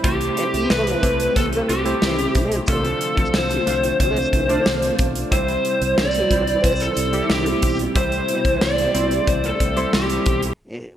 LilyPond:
<<
  \new Staff \with { instrumentName = "Lead electric guitar" } { \time 4/4 \key a \minor \tempo 4 = 91 g'4 b'4 a'8 g'4 r8 | a'4 c''4 c''4. r8 | c''4 d''4 c''16 a'8. g'8. r16 | c''4 d''4 c''16 a'8. g'8. r16 | }
  \new Staff \with { instrumentName = "Synth keys" } { \time 4/4 \key a \minor << { <a e' g' c''>4~ <a e' g' c''>16 r16 <a c' e' g'>4 r16 <a e' g' c''>4 r16 | <a d' f' c''>4~ <a d' f' c''>16 r16 <a d' f' c''>4 r16 <a d' f' d''>4 r16 | <g c' e' c''>4~ <g c' e' c''>16 r16 <g c' e' c''>4 r16 <g c' e' g'>4 r16 | <g c' e' c''>4~ <g c' e' c''>16 r16 <g c' e' c''>4 r16 <g c' e' c''>4 r16 | } \\ { c4. r2 r8 | c4. r2 r8 | c4. r2 r8 | c4. r2 r8 | } >> }
  \new Staff \with { instrumentName = "Analog synth pad" } { \time 4/4 \key a \minor << { <a c'>1 | <d c'>1 | <c' e'>1~ | <c' e'>1 | } \\ { g1 | f1 | g1 | a1 | } >> }
  \new Staff \with { instrumentName = "Fingered electric bass" } { \clef bass \time 4/4 \key a \minor c,8 r16 c,16 c,8 c,8 c,8 c,8 c,8 b,,8 | c,8 r16 c,16 c,8 c,8 c,8 c,8 c,8 b,,8 | c,8 r16 c,16 c,8 c,8 c,8 c,8 c,8 b,,8 | c,8 r16 c,16 c,8 c,8 c,8 c,8 c,8 b,,8 | }
  \new DrumStaff \with { instrumentName = "Drums" } \drummode { \time 4/4 <hh bd>16 hh16 hh16 hh16 sn16 hh16 <hh bd>16 hh16 <hh bd>16 hh16 hh16 hh16 sn16 hh16 <hh bd>16 hh16 | <hh bd>16 hh16 hh16 <hh bd>16 sn16 hh16 hh16 hh16 <hh bd>16 hh16 <hh bd>16 hh16 sn16 hh16 <hh bd>16 hh16 | <hh bd>16 hh16 hh16 hh16 sn16 hh16 <hh bd>16 hh16 <hh bd>16 hh16 hh16 hh16 sn16 hh16 <hh bd>16 hh16 | <hh bd>16 hh16 hh16 <hh bd>16 sn16 hh16 hh16 hh16 <hh bd>16 hh16 <hh bd>16 hh16 sn16 hh16 <hh bd>16 hh16 | }
>>